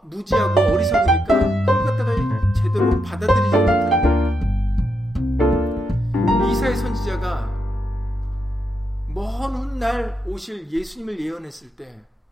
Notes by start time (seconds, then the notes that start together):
0.31 G2 C5
0.57 D5
0.68 F2
0.92 F5, muted upright bass stroke
1.06 E2 G5
1.28 G#3 C4 D4 G4 E5, muted upright bass stroke
1.41 G2
1.68 C5
1.80 A2
2.17 C3
2.30 A2
2.43 G2
2.55 G#2
2.78 A#3 C4 F4 F#4
2.91 F2
3.28 G2 C5
3.52 A#3 D4 F4 A4 D5
3.67 F2 F5
3.91 G5
4.03 D2 A#3 D4 F4 A#4
4.41 G1
4.78 A#1
5.15 C2
5.39 A#3 D4 F4 A4
5.52 D2
5.76 muted upright bass stroke
5.90 A#1
6.14 G2
6.23 F3
6.28 G1 A#3 A#5
6.40 G4